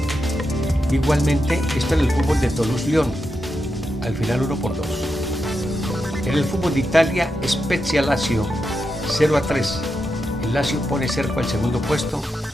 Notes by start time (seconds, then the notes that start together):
Already playing: D2 D3 A3 B3 C4 D4 E4 G4 A4 C5 D5
0.09 D3, clap, closed hi-hat
0.29 D4, closed hi-hat
0.40 cross-stick
0.50 D5, closed hi-hat
0.70 D2 D3, kick, closed hi-hat
0.89 D2 D3, kick, closed hi-hat
1.10 D4, closed hi-hat
1.15 closed hi-hat
1.20 closed hi-hat
1.25 closed hi-hat
1.30 closed hi-hat
1.50 B4, open hi-hat
1.70 D3 B4, clap, closed hi-hat
1.89 D2 D4, kick, closed hi-hat
2.00 cross-stick
2.09 A4 D5, closed hi-hat
2.20 cross-stick
2.29 D2 D3 G4, kick, closed hi-hat
2.36 closed hi-hat
2.43 closed hi-hat
2.49 E2 E3 G3 D4 F#4, closed hi-hat
2.56 closed hi-hat
2.63 closed hi-hat
2.69 D5
3.10 E5
4.71 D5
4.90 D5
5.70 A2 C#4 B4
5.90 B4
6.30 C#5
7.90 B4
8.10 B4
8.50 A4
8.70 G4
8.89 B2 F#3 A3 D4
9.10 D5
9.50 E5
11.09 D5
11.30 D5